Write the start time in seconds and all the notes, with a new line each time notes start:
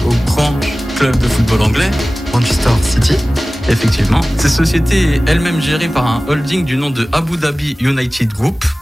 Already playing: A#1 G#3 C4 C#4 F4
0.02 kick
0.10 snare, closed hi-hat
0.27 A#1, kick, closed hi-hat
0.37 snare
0.45 closed hi-hat
0.54 C#2
0.62 snare, closed hi-hat
0.71 snare
0.79 closed hi-hat
0.88 snare
0.96 closed hi-hat
1.13 F1, kick, closed hi-hat
1.22 snare
1.30 A#1, snare, closed hi-hat
1.40 kick
1.47 snare, closed hi-hat
1.64 A#1, kick, closed hi-hat
1.82 closed hi-hat
1.91 C#2, snare
1.99 snare, closed hi-hat
2.16 closed hi-hat
2.25 snare
2.33 closed hi-hat
2.42 snare
2.49 F1, kick, snare, closed hi-hat
2.59 snare, closed hi-hat
2.67 A#1, snare, closed hi-hat
2.77 kick
2.85 snare, closed hi-hat
3.01 A#1, kick, closed hi-hat
3.11 snare
3.19 closed hi-hat
3.28 C#2
3.36 snare, closed hi-hat
3.45 snare
3.53 closed hi-hat
3.62 snare
3.70 closed hi-hat
3.80 snare
3.88 F1, kick, closed hi-hat
3.96 snare
4.05 closed hi-hat
4.14 C#2, kick
4.22 F1, snare, closed hi-hat
4.31 A#1
4.39 A#1 G#3 C4 C#4 F4, snare, floor tom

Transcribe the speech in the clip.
au grand club de football anglais. Manchester City Effectivement. Cette société est elle-même gérée par un holding du nom de Abu Dhabi United Group.